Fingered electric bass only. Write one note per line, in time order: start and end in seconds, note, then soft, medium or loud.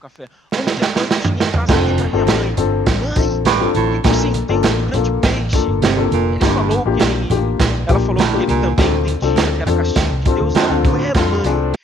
1.69 2.05 F1 medium
2.13 2.25 G1 medium
2.28 2.52 A1 medium
2.57 2.81 G1 medium
2.86 3.11 A1 medium
3.16 3.64 A1 medium
3.75 3.99 A1 medium
4.05 4.41 A#1 loud
4.49 4.61 G1 medium
4.63 4.88 A1 medium
4.93 5.18 A#1 medium
5.23 5.59 A1 medium
5.67 5.79 G1 medium
5.83 6.06 G1 medium
6.12 6.36 F1 medium
6.42 6.78 G1 loud
6.86 6.98 A1 medium
7.00 7.24 A#1 medium
7.30 7.54 A1 medium
7.60 7.84 A#1 medium
7.89 8.37 A#1 medium
8.49 8.72 C2 medium
8.78 9.14 D2 medium
9.22 9.34 C2 medium
9.37 9.61 D2 medium
9.67 9.91 E2 medium
9.96 10.08 D2 medium
10.11 10.23 C2 medium
10.40 10.52 D2 medium
10.70 10.86 D2 medium
10.85 11.09 D3 medium
11.15 11.39 F2 medium
11.44 11.76 C2 medium